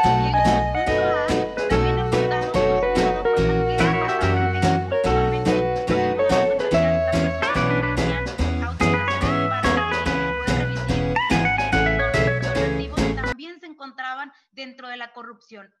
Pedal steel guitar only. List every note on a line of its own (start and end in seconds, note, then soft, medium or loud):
3.80 3.92 E4 medium
3.80 3.92 C#5 medium
3.93 4.06 E4 medium
3.93 4.07 C#5 medium
4.08 4.21 G4 medium
4.08 4.22 E5 medium
4.23 4.35 G4 medium
4.23 4.36 E5 medium
4.37 4.77 F#5 medium
7.42 7.55 B4 medium
7.42 7.56 D5 medium
7.56 7.69 B4 medium
7.56 7.70 D5 medium
7.70 7.82 D4 medium
7.70 7.82 B4 medium
7.83 7.96 D4 medium
7.83 7.96 B4 medium
7.98 8.24 B4 medium
8.81 8.94 G#4 medium
8.94 9.08 B4 medium
9.08 9.22 C#5 medium
9.23 9.63 E5 medium
9.64 9.77 C#5 medium
9.77 9.91 G#4 medium
9.91 10.05 B4 medium
10.06 10.87 B4 loud
11.16 11.30 B5 medium
11.31 11.45 G#5 medium
11.45 11.58 F#5 medium
11.58 11.72 G#5 medium
11.73 11.86 F#5 medium
11.86 12.00 E5 medium
11.99 12.13 C#5 medium
12.14 12.28 E5 medium
12.27 12.40 C#5 medium
12.41 12.64 C#5 loud
13.24 13.32 B4 medium